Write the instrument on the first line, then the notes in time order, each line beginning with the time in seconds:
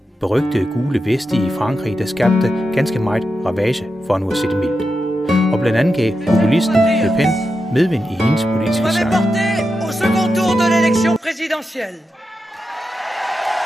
nylon-string guitar
0.38 D3
1.31 F#3
2.22 F#3 A3
4.30 D3 B4
4.79 A4
5.29 F#3 C#5
6.27 F#3 A3 D5
6.75 E5
7.24 F#5
8.19 A2 C#5
8.66 D5
9.12 G3 E5
9.59 D5
10.03 G3 A3 C#5
10.48 B4
10.95 A4